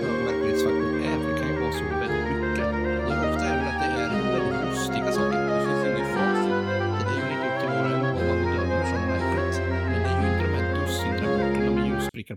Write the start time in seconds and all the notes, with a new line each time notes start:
Already playing: C#6
0.00 D#2 A#3 C#4 G4 C5
0.04 D#2 G4
0.29 A#4
0.41 C#5
0.53 C5
0.67 A#4
0.80 C#5
0.94 C5
1.06 A#4
1.23 C#5
1.40 C5
1.57 A#4
1.74 G#4
1.91 G4
2.05 A#3 F4 G#4
2.09 D2 A#5
2.25 A#4
2.42 C5
2.59 D5
2.72 A#4
2.85 C5
2.98 D5
3.07 A#3 D#4 G4 F5
3.11 D#2 G4
3.23 D#5
3.36 F5
3.49 G5
3.61 G#5
3.78 G5
3.96 F5
4.09 C2 G#3 F#4 G#4
4.13 C2 F#4 D#5
4.39 C#5
4.51 F5
4.64 D#5
4.77 C#5
4.90 F5
5.03 D#5
5.11 G#3 F4 G#4 C#5
5.15 C#2 F4 C#5 G#5
5.32 F5
5.48 D#5
5.65 C#5
5.83 C5
5.99 A#4
6.13 G2 B3 F4 G4 B5
6.18 G2
6.33 A4
6.50 B4
6.66 C5
6.79 G4
6.92 A4
7.05 B4
7.14 C3 C4 E4 G4 C5
7.18 C3 E4 G5
7.30 A#4
7.42 C5
7.55 C#5
7.67 F5
7.84 E5
8.00 C#5
8.15 F2 C4 F4 G#4 C5
8.20 F2 C4 G#5
8.43 A#4
8.55 C#5
8.69 C5
8.82 A#4
8.95 C#5
9.08 C5
9.16 C4 E4 G4
9.21 A#4 E5
9.37 C#5
9.55 C5
9.71 A#4
9.88 G#4
10.05 G4
10.19 G#3 C4 F4 G#4 F5
10.40 A#4
10.56 C5
10.73 C#5
10.86 G#4
10.98 A#4
11.12 C5
11.21 G#3 C#4 F4 C#5
11.25 C#2 C#4 C#5
11.37 C5
11.42 A#4
11.58 G#4
11.76 F4
11.89 G4
12.02 G#4